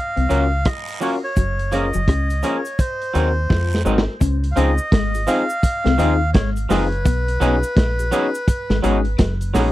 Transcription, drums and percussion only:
0.17 closed hi-hat
0.30 closed hi-hat, cabasa
0.65 kick, cross-stick, closed hi-hat, long guiro
0.88 closed hi-hat, cabasa
1.01 open hi-hat, cabasa
1.36 kick, closed hi-hat, cabasa
1.59 closed hi-hat
1.72 closed hi-hat, cabasa
1.93 cabasa
2.08 kick, cross-stick, closed hi-hat
2.30 closed hi-hat, cabasa
2.43 closed hi-hat, cabasa
2.65 closed hi-hat, cabasa
2.79 kick, closed hi-hat, cabasa
3.02 closed hi-hat
3.15 closed hi-hat, cabasa
3.50 kick, snare, long guiro
3.72 snare, cabasa
3.86 cabasa
3.98 snare
4.21 kick, closed hi-hat, cabasa
4.44 closed hi-hat
4.57 closed hi-hat, cabasa
4.78 cabasa
4.92 kick, snare, closed hi-hat
5.14 closed hi-hat, cabasa
5.27 closed hi-hat, cabasa
5.50 cabasa
5.63 kick, closed hi-hat, cabasa
5.86 snare, closed hi-hat
5.99 closed hi-hat, cabasa
6.34 kick, snare, closed hi-hat
6.56 closed hi-hat, cabasa
6.70 snare, open hi-hat, cabasa
6.92 closed hi-hat
7.05 kick, closed hi-hat, cabasa
7.28 closed hi-hat
7.41 closed hi-hat, cabasa
7.63 closed hi-hat, cabasa
7.77 kick, snare, closed hi-hat
7.99 closed hi-hat, cabasa
8.12 closed hi-hat, cabasa
8.35 closed hi-hat, cabasa
8.48 kick, closed hi-hat, cabasa
8.70 snare, closed hi-hat
8.84 closed hi-hat, cabasa
9.05 closed hi-hat
9.18 kick, snare, closed hi-hat
9.41 closed hi-hat, cabasa
9.54 snare, open hi-hat, cabasa

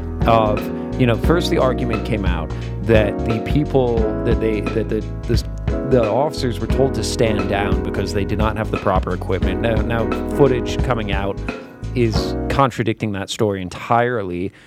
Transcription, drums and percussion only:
0.22 kick, closed hi-hat
0.46 closed hi-hat
0.57 cross-stick, closed hi-hat
0.92 closed hi-hat
1.14 closed hi-hat
1.24 kick, closed hi-hat
1.60 closed hi-hat
1.80 closed hi-hat
1.93 cross-stick, closed hi-hat
2.17 closed hi-hat
2.26 kick, closed hi-hat
2.50 closed hi-hat
2.62 closed hi-hat
2.84 closed hi-hat
2.95 kick, closed hi-hat
3.19 closed hi-hat
3.30 cross-stick, closed hi-hat
3.50 kick
3.66 closed hi-hat
3.87 closed hi-hat
3.97 kick, closed hi-hat
4.32 kick, closed hi-hat
4.53 closed hi-hat
4.67 cross-stick, closed hi-hat
4.90 closed hi-hat
5.01 closed hi-hat
5.23 closed hi-hat
5.34 kick, closed hi-hat
5.67 kick, closed hi-hat
5.92 closed hi-hat
6.03 cross-stick, closed hi-hat
6.38 closed hi-hat
6.60 closed hi-hat
6.70 kick, closed hi-hat, shaker
7.04 closed hi-hat, shaker
7.26 closed hi-hat
7.39 cross-stick, closed hi-hat, shaker
7.72 kick, closed hi-hat, shaker
7.95 closed hi-hat, shaker
8.06 closed hi-hat, shaker
8.39 kick, closed hi-hat, shaker
8.64 closed hi-hat
8.73 cross-stick, closed hi-hat, shaker
8.96 kick, closed hi-hat
9.09 closed hi-hat, shaker
9.28 shaker
9.32 closed hi-hat
9.42 kick, closed hi-hat, shaker
9.77 kick, closed hi-hat, shaker
9.99 closed hi-hat
10.12 cross-stick, closed hi-hat, shaker
10.46 cross-stick, closed hi-hat, shaker
10.68 closed hi-hat, shaker
10.79 kick, closed hi-hat, shaker
11.02 closed hi-hat
11.12 kick, closed hi-hat, shaker
11.37 closed hi-hat
11.47 cross-stick, closed hi-hat, shaker
11.82 closed hi-hat, shaker
12.01 shaker
12.05 closed hi-hat
12.15 kick, closed hi-hat, shaker
12.50 closed hi-hat, shaker

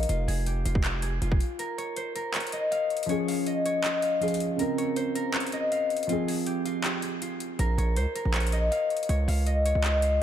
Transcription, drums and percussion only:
0.03 closed hi-hat
0.09 closed hi-hat
0.28 open hi-hat
0.46 closed hi-hat
0.66 closed hi-hat
0.75 kick
0.84 clap, closed hi-hat
1.02 closed hi-hat
1.22 closed hi-hat
1.32 kick
1.40 closed hi-hat
1.59 closed hi-hat
1.78 closed hi-hat
1.97 closed hi-hat
2.16 closed hi-hat
2.34 clap, closed hi-hat
2.40 closed hi-hat
2.47 closed hi-hat
2.52 closed hi-hat
2.72 closed hi-hat
2.90 closed hi-hat
2.97 closed hi-hat
3.03 closed hi-hat
3.09 closed hi-hat
3.28 open hi-hat
3.46 closed hi-hat
3.66 closed hi-hat
3.84 clap, closed hi-hat
4.02 closed hi-hat
4.22 closed hi-hat
4.28 closed hi-hat
4.34 closed hi-hat
4.40 closed hi-hat
4.59 closed hi-hat
4.78 closed hi-hat
4.96 closed hi-hat
5.16 closed hi-hat
5.34 clap, closed hi-hat
5.40 closed hi-hat
5.47 closed hi-hat
5.52 closed hi-hat
5.72 closed hi-hat
5.90 closed hi-hat
5.97 closed hi-hat
6.03 closed hi-hat
6.09 closed hi-hat
6.28 open hi-hat
6.46 closed hi-hat
6.66 closed hi-hat
6.84 clap, closed hi-hat
7.02 closed hi-hat
7.22 closed hi-hat
7.40 closed hi-hat
7.59 closed hi-hat
7.78 closed hi-hat
7.96 closed hi-hat
8.16 closed hi-hat
8.34 clap, closed hi-hat
8.40 closed hi-hat
8.47 closed hi-hat
8.52 closed hi-hat
8.72 closed hi-hat
8.90 closed hi-hat
8.97 closed hi-hat
9.03 closed hi-hat
9.09 closed hi-hat
9.28 open hi-hat
9.47 closed hi-hat
9.66 closed hi-hat
9.84 clap, closed hi-hat
10.02 closed hi-hat

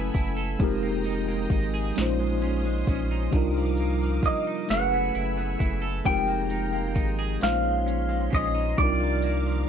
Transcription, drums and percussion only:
0.15 kick, closed hi-hat
0.60 kick, closed hi-hat
1.04 closed hi-hat
1.50 kick, closed hi-hat
1.96 snare, closed hi-hat
2.42 closed hi-hat
2.87 kick, closed hi-hat
3.33 kick, closed hi-hat
3.77 closed hi-hat
4.23 kick, closed hi-hat
4.69 snare, closed hi-hat
5.15 closed hi-hat
5.60 kick, closed hi-hat
6.05 kick, closed hi-hat
6.50 closed hi-hat
6.96 kick, closed hi-hat
7.41 snare, closed hi-hat
7.88 closed hi-hat
8.33 kick, closed hi-hat
8.78 kick, closed hi-hat
9.22 closed hi-hat

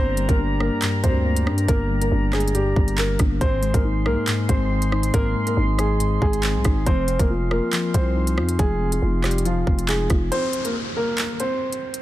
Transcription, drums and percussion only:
0.17 closed hi-hat
0.29 kick, closed hi-hat
0.60 cross-stick
0.82 clap, closed hi-hat
1.04 kick, closed hi-hat
1.36 closed hi-hat
1.47 cross-stick
1.58 closed hi-hat
1.68 kick, closed hi-hat
2.02 closed hi-hat
2.33 cross-stick, clap, closed hi-hat
2.40 closed hi-hat
2.48 closed hi-hat
2.55 closed hi-hat
2.76 kick
2.88 closed hi-hat
2.98 clap, closed hi-hat
3.19 kick, cross-stick, closed hi-hat
3.41 kick, closed hi-hat
3.63 closed hi-hat
3.74 kick, closed hi-hat
4.06 cross-stick
4.27 clap, closed hi-hat
4.49 kick, closed hi-hat
4.82 closed hi-hat
4.92 cross-stick
5.03 closed hi-hat
5.14 kick, closed hi-hat
5.47 closed hi-hat
5.79 cross-stick, closed hi-hat
6.00 closed hi-hat
6.22 kick
6.33 closed hi-hat
6.43 clap, closed hi-hat
6.64 kick, cross-stick, closed hi-hat
6.86 kick, closed hi-hat
7.08 closed hi-hat
7.19 kick, closed hi-hat
7.51 cross-stick
7.73 clap, closed hi-hat
7.94 kick, closed hi-hat
8.27 closed hi-hat
8.38 cross-stick
8.49 closed hi-hat
8.59 kick, closed hi-hat
8.92 closed hi-hat
9.24 cross-stick, clap, closed hi-hat
9.31 closed hi-hat
9.38 closed hi-hat
9.45 closed hi-hat
9.67 kick
9.79 closed hi-hat
9.88 clap, closed hi-hat
10.10 kick, cross-stick, closed hi-hat
10.32 closed hi-hat
10.53 closed hi-hat
10.65 closed hi-hat
11.18 clap, closed hi-hat
11.40 closed hi-hat
11.73 closed hi-hat
11.94 closed hi-hat

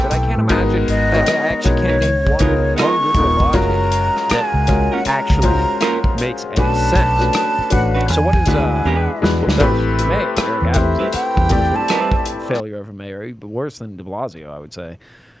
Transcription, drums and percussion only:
0.11 closed hi-hat
0.49 kick, closed hi-hat
0.88 closed hi-hat
1.13 cross-stick
1.26 cross-stick, closed hi-hat
1.64 kick, cross-stick, closed hi-hat
2.02 closed hi-hat
2.27 kick
2.39 kick, closed hi-hat
2.78 cross-stick, closed hi-hat
3.14 kick, closed hi-hat
3.40 kick
3.53 kick, closed hi-hat
3.92 closed hi-hat
4.17 cross-stick
4.30 cross-stick, closed hi-hat
4.67 kick, cross-stick, closed hi-hat
5.05 closed hi-hat
5.30 kick
5.42 kick, closed hi-hat
5.81 cross-stick, closed hi-hat
6.04 kick
6.18 closed hi-hat
6.56 kick, closed hi-hat
6.95 kick, closed hi-hat
7.20 cross-stick
7.33 cross-stick, closed hi-hat
7.70 kick, closed hi-hat
8.08 closed hi-hat
8.33 kick
8.46 kick, closed hi-hat
9.24 snare
9.49 snare
9.60 kick, closed hi-hat
9.99 closed hi-hat
10.37 cross-stick, closed hi-hat
10.74 kick, cross-stick, closed hi-hat
11.13 closed hi-hat
11.37 kick
11.49 kick, closed hi-hat
11.88 cross-stick, closed hi-hat
12.12 kick
12.25 closed hi-hat
12.54 cross-stick

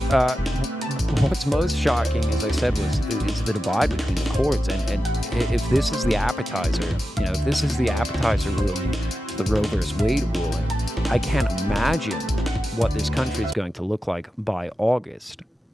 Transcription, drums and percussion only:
0.11 kick, closed hi-hat
0.20 tambourine
0.28 closed hi-hat, tambourine
0.46 snare, closed hi-hat
0.56 tambourine
0.64 closed hi-hat, tambourine
0.81 closed hi-hat
0.91 closed hi-hat, tambourine
0.99 kick, closed hi-hat, tambourine
1.08 snare
1.17 snare, closed hi-hat
1.26 kick, snare
1.34 open hi-hat, tambourine
1.52 kick, closed hi-hat
1.61 tambourine
1.70 closed hi-hat, tambourine
1.87 snare, closed hi-hat
1.97 tambourine
2.05 snare, closed hi-hat, tambourine
2.23 closed hi-hat
2.32 closed hi-hat, tambourine
2.40 closed hi-hat, tambourine
2.50 snare
2.58 snare, closed hi-hat
2.67 kick
2.75 open hi-hat, tambourine
2.93 kick, closed hi-hat
3.02 tambourine
3.11 closed hi-hat, tambourine
3.20 closed hi-hat
3.28 snare, closed hi-hat
3.38 tambourine
3.46 closed hi-hat, tambourine
3.56 closed hi-hat
3.64 closed hi-hat
3.73 closed hi-hat, tambourine
3.81 kick, closed hi-hat, tambourine
3.91 snare
3.99 snare, closed hi-hat
4.08 kick, snare, tambourine
4.17 snare, open hi-hat, tambourine
4.26 snare
4.34 kick, closed hi-hat
4.44 tambourine
4.52 closed hi-hat, tambourine
4.70 snare, closed hi-hat
4.79 tambourine
4.88 snare, closed hi-hat, tambourine
5.05 closed hi-hat
5.14 closed hi-hat, tambourine
5.23 closed hi-hat, tambourine
5.32 snare
5.40 snare, closed hi-hat
5.50 kick
5.58 open hi-hat, tambourine
5.76 kick, closed hi-hat
5.85 tambourine
5.93 closed hi-hat, tambourine
6.11 snare, closed hi-hat
6.20 tambourine
6.29 closed hi-hat, tambourine
6.46 closed hi-hat
6.56 closed hi-hat, tambourine
6.64 kick, closed hi-hat, tambourine
6.73 snare
6.82 snare, closed hi-hat
6.91 kick, snare
6.99 open hi-hat, tambourine
7.17 kick, closed hi-hat
7.26 tambourine
7.34 closed hi-hat, tambourine
7.52 snare, closed hi-hat
7.61 tambourine
7.70 snare, closed hi-hat, tambourine
7.87 closed hi-hat
7.97 closed hi-hat, tambourine
8.05 closed hi-hat, tambourine
8.14 snare
8.23 snare, closed hi-hat
8.32 kick
8.40 open hi-hat, tambourine
8.58 kick, closed hi-hat
8.67 tambourine
8.76 closed hi-hat, tambourine
8.93 snare, closed hi-hat
9.03 tambourine
9.11 closed hi-hat, tambourine
9.29 closed hi-hat
9.38 closed hi-hat, tambourine
9.46 kick, closed hi-hat, tambourine
9.56 snare
9.64 snare, closed hi-hat
9.73 kick, snare
9.82 open hi-hat, tambourine
9.99 kick, closed hi-hat
10.09 tambourine
10.17 closed hi-hat, tambourine
10.35 snare, closed hi-hat
10.44 tambourine
10.52 snare, closed hi-hat, tambourine
10.70 closed hi-hat
10.79 closed hi-hat, tambourine
10.88 closed hi-hat, tambourine
10.97 snare
11.05 snare, closed hi-hat
11.14 kick
11.23 open hi-hat, tambourine
11.40 kick, closed hi-hat
11.50 tambourine
11.58 closed hi-hat, tambourine
11.76 snare, closed hi-hat
11.85 tambourine
11.93 closed hi-hat, tambourine
12.11 closed hi-hat
12.20 closed hi-hat, tambourine
12.29 kick, closed hi-hat, tambourine
12.38 snare
12.46 snare, closed hi-hat
12.55 kick, snare
12.64 open hi-hat, tambourine
12.81 kick, closed hi-hat
12.91 tambourine
12.99 closed hi-hat, tambourine
13.17 snare, closed hi-hat
13.26 tambourine
13.35 snare, closed hi-hat, tambourine

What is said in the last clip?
Uh, w- w- what's most shocking, as I said, was is the divide between the courts, and and if this is the appetizer, you know, if this is the appetizer ruling to the Roe versus Wade ruling, I can't imagine what this country is going to look like by August,